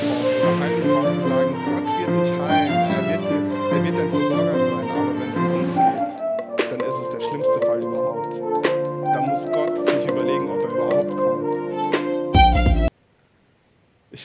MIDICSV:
0, 0, Header, 1, 8, 480
1, 0, Start_track
1, 0, Key_signature, -1, "minor"
1, 0, Tempo, 410959
1, 980, Time_signature, 4, 2, 24, 8
1, 15045, End_track
2, 0, Start_track
2, 0, Title_t, "Violin section"
2, 0, Program_c, 0, 48
2, 264, Note_on_c, 0, 72, 89
2, 714, Note_off_c, 0, 72, 0
2, 743, Note_on_c, 0, 70, 75
2, 940, Note_off_c, 0, 70, 0
2, 975, Note_on_c, 0, 72, 102
2, 1175, Note_off_c, 0, 72, 0
2, 1219, Note_on_c, 0, 74, 78
2, 1418, Note_off_c, 0, 74, 0
2, 1458, Note_on_c, 0, 72, 81
2, 1804, Note_off_c, 0, 72, 0
2, 1826, Note_on_c, 0, 70, 70
2, 2158, Note_off_c, 0, 70, 0
2, 2178, Note_on_c, 0, 69, 85
2, 2377, Note_off_c, 0, 69, 0
2, 2419, Note_on_c, 0, 72, 80
2, 2871, Note_off_c, 0, 72, 0
2, 2897, Note_on_c, 0, 79, 101
2, 3097, Note_off_c, 0, 79, 0
2, 3139, Note_on_c, 0, 77, 79
2, 3338, Note_off_c, 0, 77, 0
2, 3376, Note_on_c, 0, 76, 82
2, 3723, Note_off_c, 0, 76, 0
2, 3748, Note_on_c, 0, 74, 78
2, 3841, Note_off_c, 0, 74, 0
2, 4102, Note_on_c, 0, 72, 88
2, 4552, Note_off_c, 0, 72, 0
2, 4583, Note_on_c, 0, 70, 78
2, 4780, Note_off_c, 0, 70, 0
2, 4821, Note_on_c, 0, 72, 106
2, 5019, Note_off_c, 0, 72, 0
2, 5060, Note_on_c, 0, 74, 79
2, 5258, Note_off_c, 0, 74, 0
2, 5307, Note_on_c, 0, 72, 85
2, 5649, Note_off_c, 0, 72, 0
2, 5673, Note_on_c, 0, 70, 72
2, 6002, Note_off_c, 0, 70, 0
2, 6027, Note_on_c, 0, 69, 80
2, 6222, Note_off_c, 0, 69, 0
2, 6259, Note_on_c, 0, 72, 80
2, 6458, Note_off_c, 0, 72, 0
2, 6733, Note_on_c, 0, 79, 116
2, 6934, Note_off_c, 0, 79, 0
2, 6977, Note_on_c, 0, 77, 81
2, 7177, Note_off_c, 0, 77, 0
2, 7214, Note_on_c, 0, 76, 80
2, 7562, Note_off_c, 0, 76, 0
2, 7589, Note_on_c, 0, 74, 80
2, 7681, Note_off_c, 0, 74, 0
2, 7943, Note_on_c, 0, 72, 91
2, 8393, Note_off_c, 0, 72, 0
2, 8422, Note_on_c, 0, 70, 77
2, 8620, Note_off_c, 0, 70, 0
2, 8655, Note_on_c, 0, 72, 102
2, 8855, Note_off_c, 0, 72, 0
2, 8899, Note_on_c, 0, 74, 78
2, 9098, Note_off_c, 0, 74, 0
2, 9138, Note_on_c, 0, 72, 84
2, 9484, Note_off_c, 0, 72, 0
2, 9504, Note_on_c, 0, 70, 73
2, 9837, Note_off_c, 0, 70, 0
2, 9858, Note_on_c, 0, 69, 86
2, 10057, Note_off_c, 0, 69, 0
2, 10099, Note_on_c, 0, 72, 82
2, 10551, Note_off_c, 0, 72, 0
2, 10577, Note_on_c, 0, 79, 101
2, 10776, Note_off_c, 0, 79, 0
2, 10819, Note_on_c, 0, 77, 76
2, 11018, Note_off_c, 0, 77, 0
2, 11055, Note_on_c, 0, 76, 87
2, 11403, Note_off_c, 0, 76, 0
2, 11428, Note_on_c, 0, 74, 80
2, 11521, Note_off_c, 0, 74, 0
2, 11782, Note_on_c, 0, 72, 90
2, 12233, Note_off_c, 0, 72, 0
2, 12263, Note_on_c, 0, 70, 81
2, 12460, Note_off_c, 0, 70, 0
2, 12501, Note_on_c, 0, 72, 110
2, 12699, Note_off_c, 0, 72, 0
2, 12741, Note_on_c, 0, 74, 82
2, 12939, Note_off_c, 0, 74, 0
2, 12987, Note_on_c, 0, 72, 89
2, 13329, Note_off_c, 0, 72, 0
2, 13354, Note_on_c, 0, 70, 72
2, 13682, Note_off_c, 0, 70, 0
2, 13706, Note_on_c, 0, 69, 81
2, 13902, Note_off_c, 0, 69, 0
2, 13939, Note_on_c, 0, 72, 81
2, 14138, Note_off_c, 0, 72, 0
2, 14413, Note_on_c, 0, 79, 115
2, 14614, Note_off_c, 0, 79, 0
2, 14658, Note_on_c, 0, 77, 80
2, 14857, Note_off_c, 0, 77, 0
2, 14895, Note_on_c, 0, 76, 82
2, 15045, Note_off_c, 0, 76, 0
2, 15045, End_track
3, 0, Start_track
3, 0, Title_t, "Ambient pad"
3, 0, Program_c, 1, 92
3, 6741, Note_on_c, 1, 58, 81
3, 6741, Note_on_c, 1, 65, 76
3, 6741, Note_on_c, 1, 69, 72
3, 6741, Note_on_c, 1, 74, 86
3, 8641, Note_off_c, 1, 58, 0
3, 8641, Note_off_c, 1, 69, 0
3, 8641, Note_off_c, 1, 74, 0
3, 8660, Note_on_c, 1, 72, 90
3, 8661, Note_on_c, 1, 50, 80
3, 8661, Note_on_c, 1, 62, 73
3, 10561, Note_off_c, 1, 50, 0
3, 10561, Note_off_c, 1, 72, 0
3, 10581, Note_on_c, 1, 55, 81
3, 10581, Note_on_c, 1, 70, 89
3, 12481, Note_off_c, 1, 55, 0
3, 12481, Note_off_c, 1, 70, 0
3, 12500, Note_on_c, 1, 50, 81
3, 12500, Note_on_c, 1, 72, 89
3, 14374, Note_off_c, 1, 62, 0
3, 14401, Note_off_c, 1, 50, 0
3, 14401, Note_off_c, 1, 72, 0
3, 14420, Note_on_c, 1, 58, 82
3, 14420, Note_on_c, 1, 74, 88
3, 14421, Note_on_c, 1, 69, 77
3, 15045, Note_off_c, 1, 58, 0
3, 15045, Note_off_c, 1, 65, 0
3, 15045, Note_off_c, 1, 69, 0
3, 15045, Note_off_c, 1, 74, 0
3, 15045, End_track
4, 0, Start_track
4, 0, Title_t, "Felt piano"
4, 0, Program_c, 2, 0
4, 0, Control_c, 2, 64, 127
4, 0, Note_on_c, 2, 46, 85
4, 0, Note_on_c, 2, 53, 65
4, 0, Note_on_c, 2, 57, 87
4, 23, Note_on_c, 2, 62, 80
4, 260, Note_off_c, 2, 46, 0
4, 484, Note_off_c, 2, 53, 0
4, 502, Note_on_c, 2, 53, 86
4, 741, Note_off_c, 2, 57, 0
4, 981, Note_off_c, 2, 53, 0
4, 981, Note_on_c, 2, 50, 84
4, 982, Note_off_c, 2, 62, 0
4, 996, Control_c, 2, 64, 0
4, 1223, Note_on_c, 2, 53, 72
4, 1235, Control_c, 2, 64, 127
4, 1460, Note_on_c, 2, 60, 80
4, 1941, Note_on_c, 2, 62, 82
4, 2181, Note_off_c, 2, 50, 0
4, 2405, Note_off_c, 2, 53, 0
4, 2422, Note_on_c, 2, 53, 88
4, 2660, Note_off_c, 2, 60, 0
4, 2901, Note_off_c, 2, 62, 0
4, 2902, Note_off_c, 2, 53, 0
4, 2902, Note_on_c, 2, 43, 86
4, 2913, Control_c, 2, 64, 0
4, 3124, Control_c, 2, 64, 127
4, 3140, Note_on_c, 2, 53, 72
4, 3383, Note_on_c, 2, 55, 76
4, 3860, Note_on_c, 2, 62, 81
4, 4101, Note_off_c, 2, 43, 0
4, 4320, Note_off_c, 2, 53, 0
4, 4337, Note_on_c, 2, 53, 87
4, 4582, Note_off_c, 2, 55, 0
4, 4819, Note_off_c, 2, 53, 0
4, 4820, Note_off_c, 2, 62, 0
4, 4821, Note_on_c, 2, 50, 75
4, 4838, Control_c, 2, 64, 0
4, 5025, Control_c, 2, 64, 127
4, 5061, Note_on_c, 2, 53, 70
4, 5300, Note_on_c, 2, 60, 80
4, 5779, Note_on_c, 2, 62, 84
4, 6021, Note_off_c, 2, 50, 0
4, 6243, Note_off_c, 2, 53, 0
4, 6261, Note_on_c, 2, 53, 84
4, 6500, Note_off_c, 2, 60, 0
4, 6740, Note_off_c, 2, 62, 0
4, 6741, Note_off_c, 2, 53, 0
4, 6754, Control_c, 2, 64, 0
4, 15045, End_track
5, 0, Start_track
5, 0, Title_t, "808-style bass"
5, 0, Program_c, 3, 38
5, 14420, Note_on_c, 3, 34, 110
5, 14651, Note_off_c, 3, 34, 0
5, 14660, Note_on_c, 3, 34, 99
5, 14783, Note_off_c, 3, 34, 0
5, 14787, Note_on_c, 3, 33, 105
5, 15045, Note_off_c, 3, 33, 0
5, 15045, End_track
6, 0, Start_track
6, 0, Title_t, "Downlifter"
6, 0, Program_c, 4, 103
6, 0, Note_on_c, 4, 60, 82
6, 2900, Note_off_c, 4, 60, 0
6, 15045, End_track
7, 0, Start_track
7, 0, Title_t, "Riser"
7, 0, Program_c, 5, 103
7, 4820, Note_on_c, 5, 60, 81
7, 6740, Note_off_c, 5, 60, 0
7, 15045, End_track
8, 0, Start_track
8, 0, Title_t, "Drums"
8, 6740, Note_on_c, 9, 42, 72
8, 6857, Note_off_c, 9, 42, 0
8, 6980, Note_on_c, 9, 42, 80
8, 7097, Note_off_c, 9, 42, 0
8, 7216, Note_on_c, 9, 42, 84
8, 7332, Note_off_c, 9, 42, 0
8, 7460, Note_on_c, 9, 37, 65
8, 7576, Note_off_c, 9, 37, 0
8, 7700, Note_on_c, 9, 38, 118
8, 7701, Note_on_c, 9, 39, 96
8, 7702, Note_on_c, 9, 42, 77
8, 7817, Note_off_c, 9, 38, 0
8, 7818, Note_off_c, 9, 39, 0
8, 7819, Note_off_c, 9, 42, 0
8, 7941, Note_on_c, 9, 37, 106
8, 8057, Note_off_c, 9, 37, 0
8, 8070, Note_on_c, 9, 42, 90
8, 8186, Note_off_c, 9, 42, 0
8, 8308, Note_on_c, 9, 42, 67
8, 8425, Note_off_c, 9, 42, 0
8, 8546, Note_on_c, 9, 42, 95
8, 8660, Note_off_c, 9, 42, 0
8, 8660, Note_on_c, 9, 42, 70
8, 8777, Note_off_c, 9, 42, 0
8, 8901, Note_on_c, 9, 37, 91
8, 8901, Note_on_c, 9, 42, 77
8, 9017, Note_off_c, 9, 42, 0
8, 9018, Note_off_c, 9, 37, 0
8, 9136, Note_on_c, 9, 42, 83
8, 9253, Note_off_c, 9, 42, 0
8, 9623, Note_on_c, 9, 42, 78
8, 9740, Note_off_c, 9, 42, 0
8, 9990, Note_on_c, 9, 42, 91
8, 10098, Note_off_c, 9, 42, 0
8, 10098, Note_on_c, 9, 42, 76
8, 10101, Note_on_c, 9, 38, 119
8, 10102, Note_on_c, 9, 39, 95
8, 10215, Note_off_c, 9, 42, 0
8, 10217, Note_off_c, 9, 38, 0
8, 10218, Note_off_c, 9, 39, 0
8, 10339, Note_on_c, 9, 42, 80
8, 10456, Note_off_c, 9, 42, 0
8, 10581, Note_on_c, 9, 42, 68
8, 10697, Note_off_c, 9, 42, 0
8, 10821, Note_on_c, 9, 42, 79
8, 10938, Note_off_c, 9, 42, 0
8, 11056, Note_on_c, 9, 42, 84
8, 11173, Note_off_c, 9, 42, 0
8, 11300, Note_on_c, 9, 37, 66
8, 11417, Note_off_c, 9, 37, 0
8, 11540, Note_on_c, 9, 38, 115
8, 11541, Note_on_c, 9, 39, 95
8, 11543, Note_on_c, 9, 42, 79
8, 11657, Note_off_c, 9, 38, 0
8, 11658, Note_off_c, 9, 39, 0
8, 11660, Note_off_c, 9, 42, 0
8, 11781, Note_on_c, 9, 37, 108
8, 11898, Note_off_c, 9, 37, 0
8, 11910, Note_on_c, 9, 42, 89
8, 12027, Note_off_c, 9, 42, 0
8, 12148, Note_on_c, 9, 42, 69
8, 12265, Note_off_c, 9, 42, 0
8, 12386, Note_on_c, 9, 42, 95
8, 12500, Note_off_c, 9, 42, 0
8, 12500, Note_on_c, 9, 42, 71
8, 12617, Note_off_c, 9, 42, 0
8, 12741, Note_on_c, 9, 37, 96
8, 12741, Note_on_c, 9, 42, 48
8, 12858, Note_off_c, 9, 37, 0
8, 12858, Note_off_c, 9, 42, 0
8, 12868, Note_on_c, 9, 42, 85
8, 12976, Note_off_c, 9, 42, 0
8, 12976, Note_on_c, 9, 42, 84
8, 13093, Note_off_c, 9, 42, 0
8, 13462, Note_on_c, 9, 42, 80
8, 13579, Note_off_c, 9, 42, 0
8, 13829, Note_on_c, 9, 42, 92
8, 13938, Note_off_c, 9, 42, 0
8, 13938, Note_on_c, 9, 42, 72
8, 13940, Note_on_c, 9, 38, 112
8, 13941, Note_on_c, 9, 39, 95
8, 14055, Note_off_c, 9, 42, 0
8, 14057, Note_off_c, 9, 38, 0
8, 14058, Note_off_c, 9, 39, 0
8, 14179, Note_on_c, 9, 42, 79
8, 14296, Note_off_c, 9, 42, 0
8, 14420, Note_on_c, 9, 36, 111
8, 14420, Note_on_c, 9, 42, 70
8, 14537, Note_off_c, 9, 36, 0
8, 14537, Note_off_c, 9, 42, 0
8, 14660, Note_on_c, 9, 42, 79
8, 14777, Note_off_c, 9, 42, 0
8, 14787, Note_on_c, 9, 36, 94
8, 14896, Note_on_c, 9, 42, 84
8, 14904, Note_off_c, 9, 36, 0
8, 15012, Note_off_c, 9, 42, 0
8, 15045, End_track
0, 0, End_of_file